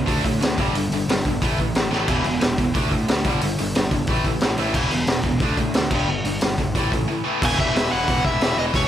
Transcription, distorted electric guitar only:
0.06 D3 A3 D4
0.24 D3 A3
0.41 D3 A3
0.58 G2 D3 G3
0.75 G2 D3
0.93 G2 D3
1.09 G2 D3
1.26 G2 D3
1.42 A2 E3 A3
1.60 A2 E3
1.76 A2 E3
1.91 A2 E3 A3
2.08 E2 B2 E3
2.25 E2 B2
2.41 E2 B2
2.59 E2 B2
2.74 D3 A3 D4
2.92 D3 A3
3.09 D3 A3
3.25 G2 D3 G3
3.43 G2 D3
3.59 G2 D3
3.76 G2 D3
3.92 G2 D3
4.09 A2 E3 A3
4.26 A2 E3
4.43 A2 E3
4.58 A2 E3 A3
4.74 E2 B2 E3
4.91 E2 B2
5.08 E2 B2
5.25 E2 B2
5.42 D3 A3 D4
5.58 D3 A3
5.74 D3 A3
5.92 G2 D3 G3
6.08 G2 D3
6.25 G2 D3
6.42 G2 D3
6.58 G2 D3
6.75 A2 E3 A3
6.92 A2 E3
7.08 A2 E3
7.24 A2 E3 A3
7.42 E2 B2 E3
7.57 E2 B2 E3
7.74 E2 B2 E3
7.92 E2 B2 E3
8.07 E2 B2 E3
8.25 E2 B2 E3
8.41 E2 B2 E3
8.59 E2 B2 E3
8.74 E2 B2 E3

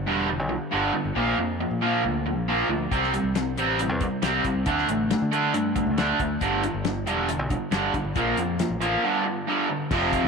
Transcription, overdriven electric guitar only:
0.06 G2 D3 G3
0.27 G2 D3
0.49 G2 D3
0.71 G2 D3 G3
0.94 G2 D3
1.15 A#2 F3 A#3
1.38 A#2 F3
1.61 A#2 F3
1.82 A#2 F3 A#3
2.04 A#2 F3
2.26 A#2 F3
2.48 A#2 F3 A#3
2.70 A#2 F3
2.91 C3 G3 C4
3.13 C3 G3
3.35 C3 G3
3.58 C3 G3 C4
3.80 C3 G3
4.01 C3 G3
4.22 C3 G3 C4
4.45 C3 G3
4.66 D3 A3 D4
4.89 D3 A3
5.11 D3 A3
5.32 D3 A3 D4
5.54 D3 A3
5.76 D3 A3
5.98 D3 A3 D4
6.20 D3 A3
6.41 G2 D3 G3
6.63 G2 D3
6.85 G2 D3
7.06 G2 D3 G3
7.29 G2 D3
7.50 G2 D3
7.71 G2 D3 G3
7.94 G2 D3
8.16 A#2 F3 A#3
8.39 A#2 F3
8.60 A#2 F3
8.81 A#2 F3 A#3
9.04 G2 D3 G3
9.26 G2 D3
9.48 G2 D3 G3
9.70 G2 D3
9.91 F2 C3 F3

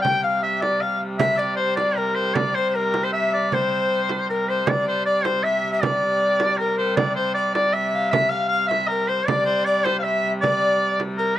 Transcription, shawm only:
0.02 G5
0.23 F5
0.43 E5
0.62 D5
0.81 F5
1.19 E5
1.37 D5
1.56 C5
1.76 D5
1.96 A#4
2.15 C5
2.34 D5
2.54 C5
2.69 C5
2.74 A#4
3.04 C5
3.13 E5
3.34 D5
3.54 C5
4.29 A#4
4.49 C5
4.69 D5
4.87 C5
5.05 D5
5.24 C5
5.44 E5
5.72 E5
5.82 D5
6.57 A#4
6.78 C5
6.96 D5
7.15 C5
7.34 D5
7.54 D5
7.73 E5
8.11 E5
8.30 F5
8.48 F5
8.68 E5
8.87 A#4
9.07 C5
9.26 D5
9.45 C5
9.65 D5
9.84 C5
9.99 E5 F5
10.41 D5
11.17 A#4

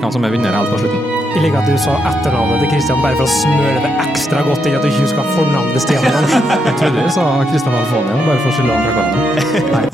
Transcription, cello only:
Already playing: C#3
0.33 G#2
0.82 A#2
1.32 G#2
1.81 E2
2.30 G2
2.79 D#2
3.28 G#2
3.76 C#3
4.26 E3
4.75 G#3
5.24 F#3
5.73 E3
6.22 D#3
6.71 B2
7.19 C#3
7.68 B2
8.17 D3
8.65 D2
9.14 D#3
9.63 C#3

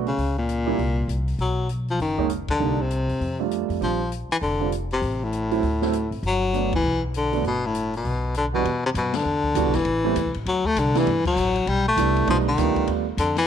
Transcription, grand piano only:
0.66 G3 A#3 D4 E4
2.18 G#3 A#3 C#4 D#4
2.59 G3 A#3 D4 D#4
3.39 G3 A3 D4 F4
3.81 G3 C4 D4 F4
4.60 G3 C4 D4 F4
5.51 F#3 A3 C4 E4
5.82 F#3 A3 C4 E4
6.53 F#3 A3 B3 D4
7.33 F#3 A3 B3 D4
8.53 E2 G3 B3 D4 F#4
9.55 E3 G3 B3 D4 F#4
10.04 G3 A3 B3 C4 E4
10.95 G3 A3 B3 D4 E4
11.97 G3 A3 B3 D4 E4
12.27 G3 A3 B3 D4 D#4
12.58 G3 A3 B3 D4 F4

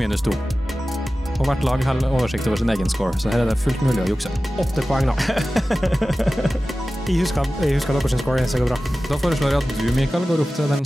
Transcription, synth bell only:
0.04 B5
0.79 B5
0.88 G#5
1.07 B5
1.17 B5
1.26 G#5
1.35 G#5
1.44 G#5
2.57 D#6
2.75 C#6
2.94 B5
3.04 B5
3.79 B5
4.25 G#5
4.44 G#5
4.73 G#5
5.57 E6
5.76 C#6
5.94 B5
6.04 B5
6.79 B5
6.88 G#5
7.06 B5
7.17 B5
7.25 G#5
7.35 G#5
7.44 G#5
8.57 E6
8.76 C#6
8.94 B5
9.04 B5
9.79 B5

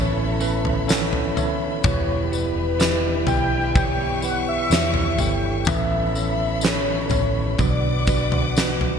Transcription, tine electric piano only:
Already playing: A2 E3 C#4 A4 B4 C#5
0.40 C#4 A4 B4 A5
0.87 C#4 A4 C#5 F#5
1.35 C#4 A4 C#5 E5
1.84 B2 E4 G4 B4
2.32 E4 G4 D5
2.79 E4 G4 D5
3.27 E4 G4 B4
3.74 E4 G4 C#5
4.23 E4 G4 B4
4.71 E4 G4 C#5
5.19 E4 G4 A4
5.67 A2 E3 C#4 A4 B4
6.15 C#4 A4 C#5
6.63 C#4 A4 C#5
7.10 C#4 A4 C#5
7.59 B2 F#3 D4 F#4 B4
8.07 D4 F#4 B4
8.57 D4 F#4 B4

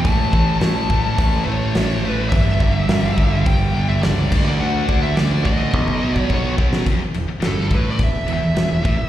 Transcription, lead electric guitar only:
0.01 A5
0.58 A5
1.16 A5
1.44 C#5
2.08 B4
2.29 E5
3.46 G5
3.88 E5
4.03 D5
4.45 D5
4.60 F#5
5.03 E5
5.16 D5
5.44 D#5
6.20 C#5
7.46 A4
7.75 B4
7.90 D5
8.04 E5
8.33 E5

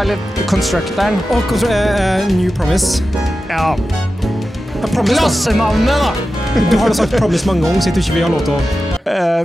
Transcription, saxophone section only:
0.37 A#3 D#4 G4 C5
0.55 G3 C4 D#4 A#4
1.01 D#3 A#3 C4 G#4
1.21 G#3 D#4 E4 B4
5.51 A#3 D#4 F#4 C#5
5.70 G#3 D#4 E4 B4
6.14 F#3 B3 D#4 A#4
6.33 G#3 C#4 F4 C5
8.08 A#3 D#4 F4 C5
8.28 F3 C4 D#4 A#4
8.40 D#3 G#3 C#4 A4
8.60 A3 D#4 G#4 C#5
8.92 A#3 F4 G#4 C5

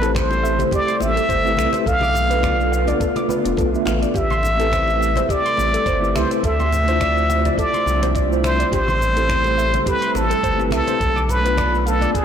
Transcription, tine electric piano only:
0.00 A3 C4 E4
0.04 G4 C5
1.43 A3 C4 E4 G4 B4
2.27 A3 B3 D4
2.33 F4 B4
3.27 A3 B3 D4 F4
3.32 D5
3.44 A3 B3 D4 F4 B4
3.72 A3 B3 D4 F4 E5
4.55 A3 C4 E4
4.61 G4 B4
6.00 A3 C4 E4 G4 B4
6.84 A3 D4
6.88 E4 F4 C5
8.29 A3 D4 E4 F4 C5
9.13 A3 C4 E4
9.19 G4 C5
10.57 A3 C4 E4 G4
10.61 B4
11.41 A3 B3
11.45 D4 F4 B4

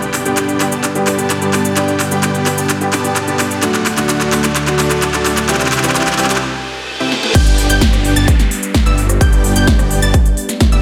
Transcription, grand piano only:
0.25 D3 G3 B3 G4
0.60 D3 G3 B3 G4
0.95 D3 G3 B3 G4
1.18 D3 G3 B3 G4
1.41 D3 G3 B3 G4
1.76 D3 G3 B3 G4
2.11 D3 G3 B3 G4
2.46 D3 G3 B3 G4
2.80 D3 G3 B3 G4
3.04 D3 G3 B3 G4
3.27 D3 G3 B3 G4
3.62 D3 F#3 A3 F#4
3.97 D3 F#3 A3 F#4
4.32 D3 F#3 A3 F#4
4.67 D3 F#3 A3 F#4
4.90 D3 F#3 A3 F#4
5.13 D3 F#3 A3 F#4
5.48 E3 G3 C4 G4
5.83 E3 G3 C4 G4
6.18 E3 G3 C4 G4

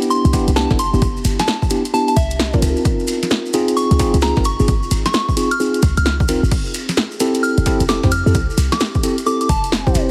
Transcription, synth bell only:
0.10 C6
0.56 A5
0.79 C6
1.40 A5
1.94 A5
2.08 A5
2.16 E5
3.77 C#6
4.23 A#5
4.45 C#6
5.06 C#6
5.14 C#6
5.51 F6
5.97 F6
6.06 F6
7.43 F6
7.89 D6
8.12 F6
8.72 D6
9.26 D6
9.41 D6
9.49 A5

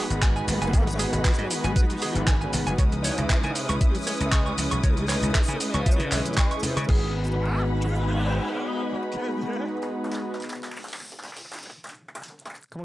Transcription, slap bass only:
0.10 G#1
0.48 G#1
0.61 F#1
0.73 G#1
1.12 G#1
1.38 G#2
1.64 G#1
2.15 G#1
2.53 G#1
2.67 F#1
2.78 C#2
3.18 C#2
3.44 C#3
3.69 C#2
4.20 C#2
4.58 C#2
4.72 B1
4.84 C#2
5.23 C#2
5.48 C#3
5.74 C#2
6.00 C#3
6.12 B1
6.77 C#3
6.89 G#1

